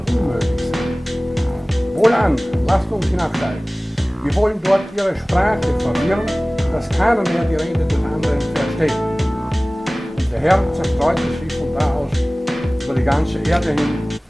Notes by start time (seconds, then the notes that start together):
0.07 E1 G3 B3 E4 F#4 B4, kick, closed hi-hat
0.41 kick, closed hi-hat
0.57 G3 B3 E4 F#4 B4, closed hi-hat
0.74 snare, closed hi-hat
1.05 G3 B3 E4 F#4 B4, closed hi-hat
1.37 F#1, kick, closed hi-hat
1.69 G3 B3 E4 F#4 B4, kick, closed hi-hat
2.04 snare, closed hi-hat
2.21 kick
2.37 G3 B3 E4 F#4 B4, closed hi-hat
2.53 G#1, kick
2.68 A1, kick, closed hi-hat
3.02 kick, closed hi-hat
3.19 closed hi-hat
3.34 snare, closed hi-hat
3.67 open hi-hat
3.98 B1, kick, closed hi-hat
4.30 kick, closed hi-hat
4.65 snare, closed hi-hat
4.98 closed hi-hat
5.15 D#1
5.29 E1 G3 B3 E4 F#4 B4, kick, closed hi-hat
5.62 B3 B4, kick, closed hi-hat
5.79 G3 B3 E4 F#4 B4, closed hi-hat
5.95 D4 D5, snare, closed hi-hat
6.27 G3 B3 E4 F#4 B4 E5, closed hi-hat
6.58 F#1, kick, closed hi-hat
6.91 G3 B3 E4 F#4 B4, kick, closed hi-hat
7.26 snare, closed hi-hat
7.42 kick
7.58 G3 B3 E4 F#4 B4, closed hi-hat
7.75 G#1, kick
7.90 A1 G3 A3 C4 E4 A4, kick, closed hi-hat
8.23 B3 B4, kick, closed hi-hat
8.40 closed hi-hat
8.55 G3 A3 C4 E4 A4 C5, snare, closed hi-hat
8.88 A3 A4, closed hi-hat
9.19 B1, kick, closed hi-hat
9.52 G3 A3 C4 E4 A4, kick, closed hi-hat
9.86 snare, closed hi-hat
10.18 kick, closed hi-hat
10.37 D#1
10.51 E1 G3 B3 E4 F#4 B4, kick, closed hi-hat
10.84 kick, closed hi-hat
11.01 G3 B3 E4 F#4 B4, closed hi-hat
11.17 snare, closed hi-hat
11.49 G3 B3 E4 F#4 B4, closed hi-hat
11.80 F#1, kick, closed hi-hat
12.12 G3 B3 E4 F#4 B4, kick, closed hi-hat
12.47 snare, closed hi-hat
12.64 kick
12.80 G3 B3 E4 F#4 B4, closed hi-hat
12.97 G#1, kick
13.12 A1 G3 A3 C4 E4 A4, kick, closed hi-hat
13.45 kick, closed hi-hat
13.62 closed hi-hat
13.78 G3 A3 C4 E4 A4, snare, closed hi-hat
14.10 open hi-hat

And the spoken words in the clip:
unmöglich sein. Wohlan, lasst uns hinabsteigen. Wir wollen dort ihre Sprache verwirren, dass keiner mehr die Rede des anderen versteht. Und der Herr zerstreute sie von da aus über die ganze Erde hin.